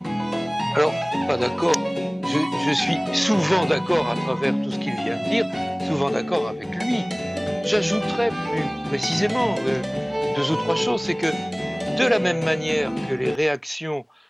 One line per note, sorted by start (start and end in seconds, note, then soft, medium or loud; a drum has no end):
0.04 0.48 E1 medium
0.04 0.23 E3 medium
0.04 0.23 B3 medium
0.04 0.23 E4 medium
0.04 0.22 G#4 medium
0.04 0.24 G#4 medium
0.20 0.34 B4 medium
0.32 0.42 E3 medium
0.32 0.42 B3 medium
0.32 0.42 E4 medium
0.32 0.43 G#4 loud
0.32 0.48 E5 medium
0.48 0.61 G#5 medium
0.59 1.03 B1 medium
0.59 0.78 E3 medium
0.59 0.78 B3 medium
0.59 0.78 E4 medium
0.59 0.78 G#4 medium
0.59 0.73 A#5 loud
0.74 0.87 C#5 medium
0.85 0.96 E3 medium
0.85 0.96 B3 medium
0.85 0.97 E4 medium
0.85 0.97 G#4 medium
0.85 1.03 E5 medium
1.02 1.15 G#5 medium
1.11 1.58 F#1 medium
1.11 1.31 C#3 medium
1.11 1.31 F#3 medium
1.11 1.32 A#3 medium
1.11 1.32 C#4 medium
1.11 1.32 F#4 medium
1.11 1.24 A#5 loud
1.23 1.34 F#5 medium
1.33 1.43 C#5 medium
1.41 1.51 C#3 medium
1.41 1.52 F#3 medium
1.41 1.51 A#3 medium
1.41 1.52 C#4 medium
1.41 1.52 F#4 medium
1.41 1.56 A#4 medium
1.56 1.70 B4 loud
1.68 2.13 C#2 medium
1.68 1.87 C#3 medium
1.68 1.87 F#3 medium
1.68 1.88 A#3 medium
1.68 1.88 C#4 medium
1.68 1.88 F#4 medium
1.68 1.84 A#4 medium
1.84 1.91 C#5 loud
1.95 2.06 C#3 medium
1.95 2.06 F#3 medium
1.95 2.06 A#3 medium
1.95 2.07 C#4 medium
1.95 2.07 F#4 medium
2.23 2.67 B1 medium
2.23 2.42 B2 medium
2.23 2.42 C#3 medium
2.23 2.42 F#3 medium
2.23 2.42 B3 medium
2.23 2.42 D#4 medium
2.23 2.42 B4 medium
2.23 2.36 B5 medium
2.35 2.44 C#6 medium
2.43 2.54 B5 medium
2.52 2.62 B2 medium
2.52 2.62 C#3 medium
2.52 2.62 F#3 medium
2.52 2.62 B3 medium
2.52 2.62 D#4 loud
2.52 2.62 B4 loud
2.52 2.69 A#5 medium
2.68 2.83 G#5 loud
2.78 3.22 F#1 medium
2.78 2.97 B2 medium
2.78 2.98 C#3 medium
2.78 2.97 F#3 medium
2.78 2.98 B3 medium
2.78 2.98 D#4 medium
2.78 2.98 B4 medium
2.78 2.97 F#5 medium
2.96 3.07 E5 medium
3.06 3.16 B2 medium
3.06 3.16 C#3 medium
3.06 3.17 F#3 medium
3.06 3.16 B3 medium
3.06 3.17 D#4 medium
3.06 3.17 B4 medium
3.06 3.21 D#5 medium
3.23 3.35 C#5 medium
3.33 3.77 G#1 medium
3.33 3.52 D#3 medium
3.33 3.52 F#3 medium
3.33 3.52 B3 medium
3.33 3.52 D#4 medium
3.33 3.53 G#4 medium
3.33 3.49 B4 medium
3.51 3.63 D#4 medium
3.61 3.72 D#3 medium
3.61 3.72 F#3 loud
3.61 3.72 B3 loud
3.61 3.72 D#4 loud
3.61 3.75 F#4 medium
3.61 3.72 G#4 loud
3.76 4.39 B4 medium
3.88 4.32 D#2 medium
3.88 4.06 D#3 medium
3.88 4.07 F#3 medium
3.88 4.07 B3 medium
3.88 4.07 D#4 medium
3.88 4.07 G#4 medium
4.16 4.26 D#3 medium
4.16 4.26 F#3 medium
4.16 4.26 B3 medium
4.16 4.26 D#4 medium
4.16 4.26 G#4 loud
4.43 4.87 C#2 loud
4.43 4.61 C#3 medium
4.43 4.62 F#3 medium
4.43 4.62 B3 medium
4.43 4.62 C#4 medium
4.43 4.62 F#4 medium
4.71 4.81 C#3 medium
4.71 4.81 F#3 medium
4.71 4.81 B3 medium
4.71 4.81 C#4 medium
4.71 4.81 F#4 loud
4.87 4.99 G#5 loud
4.97 5.42 G#1 medium
4.97 5.16 C#3 medium
4.97 5.16 F#3 medium
4.97 5.16 B3 medium
4.97 5.16 C#4 medium
4.97 5.17 F#4 medium
4.97 5.14 F5 medium
5.13 5.53 E5 medium
5.24 5.35 C#3 medium
5.24 5.35 F#3 medium
5.24 5.36 B3 medium
5.24 5.36 C#4 medium
5.24 5.36 F#4 loud
5.52 5.97 F#2 medium
5.52 5.71 C#3 medium
5.52 5.71 F#3 medium
5.52 5.71 A#3 medium
5.52 5.72 C#4 medium
5.52 5.71 F#4 medium
5.52 5.63 F#5 medium
5.80 5.90 C#3 loud
5.80 5.90 F#3 medium
5.80 5.91 A#3 medium
5.80 5.91 C#4 medium
5.80 5.91 F#4 loud
6.07 6.52 D2 medium
6.07 6.26 D3 medium
6.07 6.26 A3 medium
6.07 6.27 C4 medium
6.07 6.26 F#4 medium
6.07 6.27 A4 medium
6.36 6.46 D3 medium
6.36 6.46 A3 medium
6.36 6.46 C4 medium
6.36 6.46 F#4 medium
6.36 6.47 A4 medium
6.63 6.78 G2 medium
6.63 6.82 D3 medium
6.63 6.82 F#3 medium
6.63 6.82 B3 medium
6.63 6.82 D4 medium
6.63 6.82 G4 medium
6.79 7.08 F#5 medium
6.79 muted upright bass stroke soft
6.90 7.17 E2 medium
6.90 7.01 D3 medium
6.90 7.01 F#3 medium
6.90 7.01 B3 medium
6.90 7.01 D4 medium
6.90 7.02 G4 medium
7.11 7.37 E5 medium
7.18 7.45 F#2 medium
7.18 7.33 D3 medium
7.18 7.33 F#3 medium
7.18 7.34 B3 medium
7.18 7.33 D4 medium
7.18 7.32 G4 medium
7.33 7.46 B3 soft
7.33 7.46 D4 soft
7.33 7.45 G4 soft
7.33 7.61 D5 medium
7.46 7.73 G2 medium
7.46 7.57 D3 medium
7.46 7.57 F#3 medium
7.46 7.57 B3 medium
7.46 7.57 D4 medium
7.46 7.57 G4 medium
7.64 8.42 B4 medium
7.74 8.01 E2 medium
7.74 7.92 E3 medium
7.74 7.93 B3 medium
7.74 7.93 D4 medium
7.74 7.93 G4 medium
7.90 8.01 D5 medium
8.02 8.29 G2 medium
8.02 8.12 E3 medium
8.02 8.13 B3 medium
8.02 8.13 D4 medium
8.02 8.28 G4 medium
8.02 8.13 G4 loud
8.29 8.56 E2 medium
8.29 8.44 E3 medium
8.29 8.45 B3 medium
8.29 8.44 D4 medium
8.29 8.47 G4 medium
8.29 8.42 G4 medium
8.44 8.56 B3 soft
8.44 8.56 D4 medium
8.44 8.56 G4 medium
8.44 8.57 A4 medium
8.57 8.84 D2 medium
8.57 8.67 E3 medium
8.57 8.67 B3 medium
8.57 8.67 D4 medium
8.57 8.67 G4 medium
8.57 8.91 G4 medium
8.84 9.11 C2 medium
8.84 9.03 C3 medium
8.84 9.03 G3 medium
8.84 9.03 B3 medium
8.84 9.03 E4 medium
8.84 9.04 G4 medium
9.03 9.29 F#5 loud
9.12 9.38 A1 medium
9.12 9.22 C3 medium
9.12 9.22 G3 medium
9.12 9.22 B3 medium
9.12 9.22 E4 medium
9.12 9.22 G4 medium
9.29 9.57 E5 medium
9.39 9.65 B1 medium
9.39 9.54 C3 medium
9.39 9.55 G3 medium
9.39 9.54 B3 medium
9.39 9.55 E4 medium
9.39 9.54 G4 medium
9.55 9.67 B3 soft
9.55 9.67 E4 medium
9.55 9.67 G4 medium
9.55 9.83 C5 medium
9.66 9.93 C2 medium
9.66 9.77 C3 medium
9.66 9.77 G3 medium
9.66 9.78 B3 medium
9.66 9.78 E4 medium
9.66 9.78 G4 medium
9.83 10.62 D5 medium
9.93 10.20 D2 medium
9.93 10.13 D3 medium
9.93 10.13 A3 medium
9.93 10.14 C4 medium
9.93 10.13 F#4 medium
9.93 10.14 A4 medium
10.11 10.37 A4 medium
10.21 10.48 B1 medium
10.21 10.32 D3 medium
10.21 10.33 A3 medium
10.21 10.33 C4 medium
10.21 10.33 F#4 medium
10.21 10.33 A4 medium
10.36 10.49 C5 medium
10.49 10.75 A1 medium
10.49 10.65 D3 medium
10.49 10.65 A3 medium
10.49 10.65 C4 medium
10.49 10.65 F#4 medium
10.49 10.65 A4 medium
10.49 10.78 B4 medium
10.66 10.77 C4 soft
10.66 10.77 F#4 soft
10.66 10.77 A4 medium
10.76 11.03 C2 medium
10.76 10.87 D3 medium
10.76 10.88 A3 medium
10.76 10.88 C4 medium
10.76 10.88 F#4 medium
10.76 11.12 A4 medium
10.76 10.88 A4 medium
11.04 11.31 G2 medium
11.04 11.23 D3 medium
11.04 11.23 F#3 medium
11.04 11.23 B3 medium
11.04 11.23 D4 medium
11.04 11.23 G4 medium
11.23 11.47 F#5 medium
11.31 11.59 F#2 medium
11.31 11.42 D3 medium
11.31 11.42 F#3 medium
11.31 11.42 B3 medium
11.31 11.43 D4 medium
11.31 11.43 G4 medium
11.52 11.78 E5 medium
11.57 11.86 E2 medium
11.57 11.73 D3 medium
11.57 11.74 F#3 medium
11.57 11.74 B3 medium
11.57 11.73 D4 medium
11.57 11.72 G4 medium
11.73 11.85 B3 soft
11.73 11.85 D4 soft
11.73 11.86 G4 soft
11.80 12.03 D5 medium
11.86 12.14 D2 medium
11.86 11.97 D3 medium
11.86 11.97 F#3 medium
11.86 11.97 B3 medium
11.86 11.97 D4 medium
11.86 11.97 G4 medium
12.07 12.83 B4 medium
12.14 12.41 C2 medium
12.14 12.33 C3 medium
12.14 12.33 G3 medium
12.14 12.33 B3 medium
12.14 12.33 E4 medium
12.14 12.33 G4 medium
12.41 12.68 E2 medium
12.41 12.52 C3 medium
12.41 12.52 G3 medium
12.41 12.52 B3 loud
12.41 12.52 E4 medium
12.41 12.53 G4 medium
12.69 12.96 D2 medium
12.69 12.84 C3 medium
12.69 12.84 G3 medium
12.69 12.84 B3 medium
12.69 12.85 E4 medium
12.69 12.84 G4 medium
12.85 12.97 B3 soft
12.85 12.97 E4 soft
12.85 12.97 G4 soft
12.96 13.24 C2 medium
12.96 13.07 C3 medium
12.96 13.07 G3 medium
12.96 13.08 B3 medium
12.96 13.08 E4 medium
12.96 13.08 G4 medium
13.24 13.35 D2 medium
13.24 13.35 D3 medium
13.24 13.35 A3 medium
13.24 13.35 C4 medium
13.24 13.35 F#4 medium
13.24 13.35 A4 medium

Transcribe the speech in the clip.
Alors, pas d'accord. Je, suis souvent d'accord à travers tout ce qu'il vient de dire, souvent d'accord avec lui. J'ajouterais plus précisément, euh, deux ou trois choses, c'est que de la même manière que les réactions